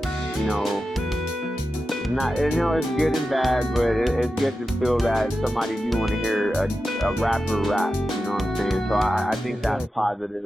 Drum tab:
CC |x---------------|----------------|----------------|----------------|
HH |--xxx-xxx-xxx-xx|x-xxx-xxx-xxx-xx|xxxxxxxxx-xxx-xx|x-xxxxxxx-xxx-xx|
SD |--o-o--o----o---|--o-o-------o---|-o--o-------o---|-o--o--o----o---|
BD |o-----oo-----o--|------o-o-o---o-|o-----oo-----o--|------o-o-o---o-|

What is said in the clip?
you know, not you know it's good and bad, but it, it's good to feel that somebody do want to hear a, a rapper rap. You know what I'm saying? So I, I think Exactly. that's positive.